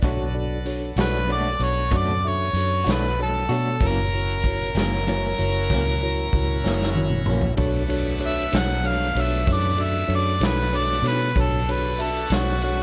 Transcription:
0.02 B1 B2 F#3 A3 B3 D4 F#4 A4 C#5, kick, closed hi-hat
0.34 D4 F#4 A4 D5
0.65 D4 F#4 A4 C#5, closed hi-hat
0.96 B1 A3 D4 F#4 A4 C#5, snare, closed hi-hat
1.00 B4
1.27 B2 A3 D4 F#4 A4 C#5
1.32 D5
1.60 B1 D4 F#4 A4 C#5, closed hi-hat
1.91 F#2 B2 A3 D4 F#4 A4 C#5, kick, closed hi-hat
1.96 D5
2.25 D4 F#4 A4 C#5 E5
2.53 F#2 D4 F#4 A4 C#5, closed hi-hat
2.84 B1 A3 D4 F#4 A4 C#5, closed hi-hat
2.89 B4, snare
3.19 D4 F#4 A4 C#5
3.49 B2 A3 D4 F#4 A4 C#5, closed hi-hat
3.79 F#1 F#2 E3 F#3 A#3 C#4 E4 F#4 A#4 C#5, kick, closed hi-hat
3.86 A#4
4.14 E4 F#4 A#4 C#5
4.44 E4 F#4 A#4 C#5, kick, closed hi-hat
4.75 F#1 E3 A#3 C#4 E4 F#4 A#4 C#5, snare, closed hi-hat
5.07 F#2 E3 A#3 C#4 E4 F#4 A#4 C#5
5.38 F#1 E4 F#4 A#4 C#5, closed hi-hat
5.70 C#2 F#2 E3 E4 F#4 A#4 C#5, kick, closed hi-hat
5.74 A#3 C#4
6.02 E4 F#4 A#4 C#5
6.33 C#2 E4 F#4 A#4 C#5, kick, closed hi-hat
6.64 F#1 E3 A#3 C#4 E4 F#4 A#4 C#5, snare
6.82 snare
6.95 E4 F#4 A#4 C#5, high tom
7.10 mid tom
7.26 A#1 C#4 E4 F#4 A#4 C#5, mid tom
7.30 E3 A#3
7.41 floor tom
7.57 B1 A3 D4 F#4 A4 B4 C#5, kick, ride
7.89 D4 F#4 A4 C#5, ride
8.20 D4 F#4 A4 C#5, ride
8.26 E5
8.52 B1 D4 F#4 A4 C#5, snare, ride
8.57 F#5
8.84 D4 F#4 A4 C#5, ride
8.88 F5
9.15 B1 D4 F#4 A4 C#5, ride
9.21 E5
9.47 F#2 D4 F#4 A4 C#5, kick, snare, ride
9.52 D5
9.77 D4 F#4 A4 D5, ride
9.83 E5
10.08 F#2 D4 F#4 A4 C#5, ride
10.15 D5
10.40 B1 D4 F#4 A4 C#5, snare, ride
10.45 B4
10.72 D4 F#4 A4 C#5, ride
10.77 D5
11.02 B2 D4 F#4 A4 C#5, ride
11.08 B4, snare
11.36 B1 D4 F#4 A4 B4 C#5, kick, ride
11.40 A4
11.69 D4 F#4 A4 B4 C#5, ride
11.99 D4 F#4 A4 E5, ride
12.30 B1 D4 F#4 A4 C#5, snare, ride
12.62 D4 F#4 A4 C#5, ride

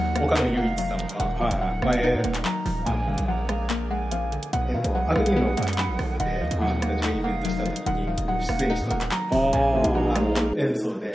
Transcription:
Already playing: D#2 D#3 F3 F#3 D#4 A#4 F#5
0.16 A#3 F5, cross-stick, closed hi-hat
0.36 D#4, clap, closed hi-hat
0.47 F1
0.57 A#3 F5 F#5
0.78 F#3 F5, closed hi-hat
0.99 F3, closed hi-hat
1.09 closed hi-hat
1.20 D#1 D#3 F#5, closed hi-hat
1.41 F3 F5
1.51 D#1, closed hi-hat
1.61 F#3 F#5
1.82 D#1 A#3 F5, cross-stick
1.93 closed hi-hat
2.03 D#4
2.13 A#2
2.24 D#1 A#3 F#5, closed hi-hat
2.34 clap, closed hi-hat
2.45 F#3 A#5, clap
2.66 D#1 F3, open hi-hat
2.86 A#1 A#2 A#3 G#4 D5 G#5, closed hi-hat
3.07 G#1 D3 F5
3.18 A#1, closed hi-hat
3.28 F3 F#5 A#5
3.49 G#3 F5, cross-stick, closed hi-hat
3.70 A#3, clap, closed hi-hat
3.91 G#3 F#5 G#5
4.11 F3 F5, closed hi-hat
4.32 D3, closed hi-hat
4.43 closed hi-hat
4.53 B1 B2 B3 G#4 D#5 F#5, closed hi-hat
4.74 B2 D#3 F5
4.84 B1, closed hi-hat
4.95 F#3 F#5
5.05 D#2
5.16 B1 G#3 F5, cross-stick
5.26 closed hi-hat
5.36 B3
5.57 F#2 G#3 F#5, closed hi-hat
5.63 closed hi-hat
5.68 clap, closed hi-hat
5.73 closed hi-hat
5.78 F#3 B5, clap
5.88 A#1
5.99 B1 D#3, cross-stick, open hi-hat
6.20 D#1 D#3 D#4 D#5 F#5, closed hi-hat
6.41 D#2 F3 F5
6.51 D#2, closed hi-hat
6.61 F#3 F#5
6.82 A#3 F5, cross-stick, closed hi-hat
7.03 D#4, clap, closed hi-hat
7.13 F1
7.24 A#3 F5 F#5
7.45 F#3 F5, closed hi-hat
7.66 F3, closed hi-hat
7.76 closed hi-hat
7.86 D#1 D#3 F#5, closed hi-hat
8.07 F3 F5
8.18 D#1, closed hi-hat
8.28 F#3 F#5
8.49 D#1 A#3 F5, cross-stick
8.59 closed hi-hat
8.70 D#4
8.80 A#2
8.91 D#1 A#3 F#5, closed hi-hat
9.01 clap, closed hi-hat
9.11 F#3 A#5, clap
9.32 D#1 F3, open hi-hat
9.53 A#1 A#2 A#3 F4 G#4 D5 G#5, closed hi-hat
9.74 G#1 D3 F5
9.84 A#1, closed hi-hat
9.95 F3 F#5 A#5
10.16 G#3 F5, cross-stick, closed hi-hat
10.36 A#3, clap, closed hi-hat

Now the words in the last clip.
岡野雄一さんははい。前あのえっとアグリ農家っていうところではい。自分たちがイベントした時に出演しとったという。あの演奏で。